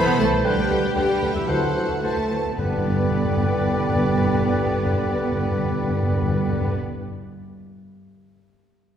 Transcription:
0.00 0.20 B3 loud
0.00 0.45 E4 medium
0.00 0.45 A4 medium
0.00 0.19 B4 medium
0.00 0.46 C5 medium
0.00 0.19 B5 medium
0.00 0.20 B5 medium
0.07 0.12 C2 soft
0.19 0.24 C2 medium
0.19 0.31 E3 medium
0.19 0.45 A3 medium
0.19 0.28 A4 medium
0.19 0.30 C5 medium
0.19 0.26 A5 medium
0.19 0.28 A5 medium
0.19 0.47 A5 medium
0.32 0.37 C2 soft
0.44 0.49 D2 medium
0.44 0.56 D3 medium
0.44 0.95 G3 medium
0.44 0.96 D4 medium
0.44 1.46 G4 medium
0.44 0.95 G4 medium
0.44 0.96 G4 medium
0.44 0.56 B4 medium
0.44 0.96 B4 medium
0.44 0.51 G5 medium
0.44 0.96 G5 medium
0.44 0.97 G5 medium
0.57 0.62 D2 soft
0.69 0.75 D2 medium
0.69 0.82 D3 soft
0.69 0.81 B4 soft
0.69 0.77 G5 soft
0.83 0.88 D2 medium
0.95 1.01 D2 soft
0.95 1.08 D3 medium
0.95 1.34 G3 medium
0.95 1.48 D4 soft
0.95 1.34 G4 medium
0.95 1.48 G4 medium
0.95 1.08 B4 soft
0.95 1.50 B4 soft
0.95 1.01 G5 soft
0.95 1.34 G5 medium
0.95 1.35 G5 medium
1.21 1.27 D2 medium
1.21 1.34 D3 soft
1.21 1.33 B4 soft
1.21 1.28 G5 soft
1.35 1.40 D2 soft
1.35 1.41 E3 medium
1.35 1.48 E4 medium
1.35 1.48 E5 medium
1.35 1.50 E5 medium
1.48 1.54 D2 medium
1.48 2.27 D3 medium
1.48 1.60 E3 soft
1.48 2.02 F#3 medium
1.48 2.03 E4 soft
1.48 2.03 F#4 medium
1.48 2.02 A4 medium
1.48 2.03 A4 soft
1.48 1.60 C5 soft
1.48 1.87 C5 soft
1.48 2.03 F#5 medium
1.48 1.55 A5 soft
1.62 1.67 D2 soft
1.75 1.81 D2 soft
1.75 1.87 E3 soft
1.75 1.87 C5 soft
1.75 1.83 A5 soft
1.89 1.94 D2 soft
2.02 2.08 D2 soft
2.02 2.15 E3 soft
2.02 2.57 A3 medium
2.02 2.31 E4 soft
2.02 2.30 F#4 soft
2.02 2.58 A4 soft
2.02 2.31 A4 soft
2.02 2.16 C5 soft
2.02 2.58 A5 soft
2.02 2.10 A5 soft
2.16 2.22 D2 soft
2.30 2.36 D2 soft
2.30 2.43 E3 soft
2.30 2.43 C5 soft
2.30 2.37 A5 soft
2.45 2.50 D2 soft
2.58 6.75 G1 medium
2.58 2.65 G2 medium
2.58 6.75 D3 soft
2.58 6.75 B3 medium
2.58 6.76 B3 soft
2.58 6.76 D4 soft
2.58 6.76 G4 soft
2.58 6.75 B4 soft
2.58 6.76 B4 soft
2.58 6.75 D5 soft
2.58 6.76 D5 soft
2.58 6.75 G5 medium
2.65 2.71 G2 soft
2.71 2.78 G2 medium
2.78 2.85 G2 medium
2.85 2.91 G2 medium
2.92 2.98 G2 medium
2.98 3.05 G2 medium
3.05 3.11 G2 medium
3.11 3.18 G2 medium
3.18 3.24 G2 soft
3.24 3.31 G2 medium
3.31 3.37 G2 soft
3.37 3.43 G2 medium
3.43 3.50 G2 medium
3.50 3.56 G2 medium
3.56 3.63 G2 soft
3.63 3.69 G2 medium
3.69 3.76 G2 medium
3.76 3.83 G2 medium
3.83 3.89 G2 soft
3.90 3.96 G2 medium
3.96 4.02 G2 medium
4.02 4.09 G2 medium
4.09 4.15 G2 medium
4.15 4.21 G2 medium
4.21 4.28 G2 medium
4.28 4.34 G2 medium
4.34 4.40 G2 medium
4.40 4.47 G2 medium
4.47 4.53 G2 medium
4.54 4.60 G2 medium
4.60 4.66 G2 medium
4.66 4.73 G2 medium
4.73 4.79 G2 soft
4.80 4.86 G2 medium
4.86 4.93 G2 medium
4.93 4.99 G2 medium
4.99 5.06 G2 medium
5.06 5.12 G2 medium
5.12 5.19 G2 medium
5.25 5.32 G2 medium
5.32 5.38 G2 medium
5.39 5.45 G2 medium
5.45 5.52 G2 medium
5.52 5.58 G2 medium
5.58 5.65 G2 medium
5.65 5.71 G2 medium
5.71 5.77 G2 medium
5.77 5.84 G2 medium
5.84 5.90 G2 medium
5.90 5.96 G2 medium
5.96 6.03 G2 medium
6.03 6.09 G2 medium
6.10 6.16 G2 medium
6.16 6.23 G2 medium
6.23 6.29 G2 medium
6.29 6.35 G2 medium
6.35 6.41 G2 soft
6.42 6.48 G2 soft
6.48 6.55 G2 medium
6.55 6.61 G2 medium
6.61 6.67 G2 medium
6.67 6.74 G2 medium

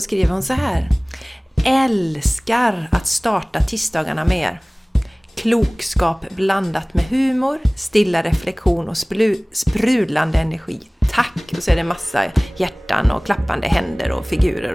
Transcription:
0.23 kick loud
0.23 snare soft
0.40 high tom medium
0.57 mid tom medium
0.74 floor tom medium
0.91 kick medium
0.91 closed hi-hat medium
1.24 closed hi-hat medium
1.58 kick medium
1.58 snare medium
1.58 closed hi-hat medium
1.92 closed hi-hat medium
2.25 kick medium
2.25 closed hi-hat medium
2.59 closed hi-hat medium
2.93 kick medium
2.93 snare loud
2.93 closed hi-hat medium
3.27 closed hi-hat medium
3.60 kick medium
3.60 closed hi-hat medium
3.94 closed hi-hat medium
4.27 kick loud
4.27 snare medium
4.27 closed hi-hat medium
4.62 closed hi-hat soft
4.95 kick loud
4.95 closed hi-hat medium
5.29 closed hi-hat medium
5.62 kick loud
5.62 snare medium
5.62 closed hi-hat medium
5.96 kick medium
5.96 closed hi-hat medium
6.30 closed hi-hat medium
6.64 closed hi-hat medium
6.97 kick medium
6.97 snare medium
6.97 closed hi-hat medium
7.32 closed hi-hat soft
7.65 kick loud
7.65 closed hi-hat medium
7.99 closed hi-hat medium
8.32 kick loud
8.32 snare medium
8.32 closed hi-hat medium
8.66 kick medium
8.66 closed hi-hat medium
9.00 closed hi-hat medium
9.33 closed hi-hat medium
9.67 kick loud
9.67 snare medium
9.67 closed hi-hat medium
10.01 closed hi-hat soft
10.34 kick loud
10.34 closed hi-hat medium
10.68 closed hi-hat medium
11.02 kick medium
11.02 snare soft
11.19 snare medium
11.36 snare medium
11.53 snare medium
11.69 kick medium
11.69 crash loud
12.03 ride medium
12.37 kick loud
12.37 snare loud
12.37 clap loud
12.37 ride medium
12.71 ride soft
13.05 kick loud
13.05 ride medium
13.38 floor tom medium
13.38 ride medium
13.72 kick loud
13.72 snare loud
13.72 clap medium
13.72 ride medium
14.05 floor tom medium
14.05 ride medium
14.39 kick medium
14.39 ride medium

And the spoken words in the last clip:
skriver hon så här. Älskar att starta tisdagarna med er. Klokskap blandat med humor, stilla reflektion och sprudlande energi. Tack! Och så är det massa hjärtan och klappande händer och figurer